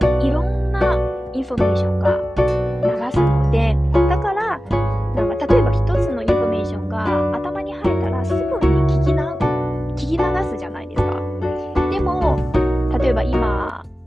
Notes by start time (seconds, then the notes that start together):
0.01 B1 F#4 A4 B4 D5
0.80 F#4 A4 B4 D5
1.58 F#2 F#4 A4 B4 D5
2.05 F#4 A4 D5
2.36 B1 F#4 A4 B4 D5
2.83 F#4 A4 D5
3.14 C#2 F4 G#4 B4 C#5
3.94 F4 G#4 B4 C#5
4.71 G#1 F4 G#4 B4 C#5
5.17 F4 G#4 C#5
5.49 G#1 F4 G#4 B4 C#5
5.94 F4 G#4 C#5
6.28 F#2 D4 F#4 B4 D5
7.05 D4 F#4 B4 D5
7.84 F#2 E4 F#4 A#4 C#5
8.29 E4 F#4 C#5
8.61 C#2 E4 F#4 A#4 C#5
9.06 E4 F#4 C#5
9.40 B1 D4 F#4 A4 B4
10.18 D4 F#4 A4 B4
10.96 F#2 D4 F#4 A4 B4
11.41 D4 F#4 A4
11.75 E2 D4 F#4 A4 B4
11.99 D2
12.21 C#2 D4 F#4 A4
12.38 B1
12.54 B1 D#4 F#4 A#4 C#5
13.00 D#4 F#4 C#5
13.33 D#4 F#4 A#4 C#5